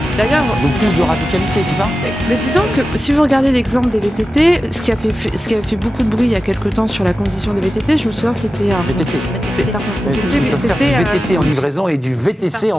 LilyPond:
<<
  \new Staff \with { instrumentName = "Lead electric guitar" } { \time 4/4 \key ces \lydian \tempo 4 = 166 r8 aes''4. f''8 fis''8 f''8. ges''16~ | ges''4 f''8 ees''2 r8 | r1 | r1 |
r1 | r1 | r1 | r1 | }
  \new Staff \with { instrumentName = "Distorted electric guitar" } { \clef bass \time 4/4 \key ces \lydian <b, fis b>8 <b, fis b>8 <b, fis b>8 <b, fis b>8 <b, fis b>8 <b, fis b>8 <b, fis b>8 <ges, des ges>8 | <ges, des ges>8 <ges, des ges>8 <ges, des ges>8 <ges, des ges>8 <ees, bes, ees>8 <ees, bes, ees>8 <ees, bes, ees>8 <ees, bes, ees>8 | r1 | r1 |
r1 | r1 | <b, fis b>8 <b, fis>8 <b, fis b>8 <b, fis>8 <b, fis b>8 <b, fis>8 <b, fis b>8 <b, fis>8 | <b, fis b>8 <des aes des'>8 <b, fis>8 <b, fis b>8 <b, fis>8 <aes ees' aes'>8 <b, fis>8 <b, fis b>8 | }
  \new Staff \with { instrumentName = "Distorted electric guitar" } { \clef bass \time 4/4 \key ces \lydian <b, fis b>8 <b, fis b>8 <b, fis b>8 <b, fis b>8 <b, fis b>8 <b, fis b>8 <b, fis b>8 <ges, des ges>8 | <ges, des ges>8 <ges, des ges>8 <ges, des ges>8 <ges, des ges>8 <ees, bes, ees>8 <ees, bes, ees>8 <ees, bes, ees>8 <ees, bes, ees>8 | r1 | r1 |
r1 | r1 | <b, fis b>8 <b, fis>8 <b, fis b>8 <b, fis>8 <b, fis b>8 <b, fis>8 <b, fis b>8 <b, fis>8 | <b, fis b>8 <des aes des'>8 <b, fis>8 <b, fis b>8 <b, fis>8 <aes ees' aes'>8 <b, fis>8 <b, fis b>8 | }
  \new Staff \with { instrumentName = "Picked electric bass" } { \clef bass \time 4/4 \key ces \lydian dis,,8 dis,,8 dis,,8 dis,,8 dis,,8 dis,,8 dis,,8 ges,,8 | ges,,8 ges,,8 ges,,8 ges,,8 ees,,8 ees,,8 des,8 ees,,8 | ees,,8 ees,,8 fes,,8 ees,,8 ees,,8 ees,,8 fes,,8 ees,,8 | ees,,8 ges,,8 ees,,8 ees,,8 ees,,8 des,8 ees,,8 ees,,8 |
aes,,8 aes,,8 a,,8 aes,,8 aes,,8 aes,,8 a,,8 aes,,8 | aes,,8 ces,8 aes,,8 aes,,8 aes,,8 ges,8 aes,,8 aes,,8 | b,,8 b,,8 b,,8 b,,8 b,,8 b,,8 b,,8 b,,8 | b,,8 des,8 b,,8 b,,8 b,,8 aes,8 b,,8 b,,8 | }
  \new DrumStaff \with { instrumentName = "Drums" } \drummode { \time 4/4 <cymc bd>16 bd16 <bd cymr>16 bd16 <bd cymr sn>16 bd16 <bd cymr>16 bd16 <bd cymr>16 bd16 <bd cymr>16 bd16 <bd cymr sn>16 bd16 <bd cymr>16 bd16 | <bd sn>8 sn8 bd8 tommh8 <bd toml>4 <bd tomfh>8 tomfh8 | <hho bd>8 bd8 <hho sn>8 bd8 <hho bd>8 bd8 <hho sn>8 bd8 | <hho bd>8 bd8 <hho sn>8 bd8 <hho bd>8 bd8 <hho sn>8 bd8 |
<hho bd>8 bd8 <hho sn>8 bd8 <hho bd>8 bd8 <hho sn>8 bd8 | <hho bd>8 bd8 <hho sn>8 bd8 sn8 sn8 sn8 sn8 | <hho bd>8 bd8 <hho sn>8 bd8 <hho bd>8 bd8 <hho sn>8 bd8 | <hho bd>8 bd8 <hho sn>8 bd8 <hho bd>8 bd8 <hho sn>8 bd8 | }
>>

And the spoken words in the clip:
d'ailleurs, Donc plus de radicalité, c'est ça? Mais, mais disons que si vous regardez l'exemple des VTT, ce qui, a fait, ce qui a fait beaucoup de bruit il y a quelque temps sur la condition des VTT, je me souviens, c'était un. VTC. VTC. Pardon, VTC, Ils peuvent faire du c'était, euh, VTT en livraison et du VTC en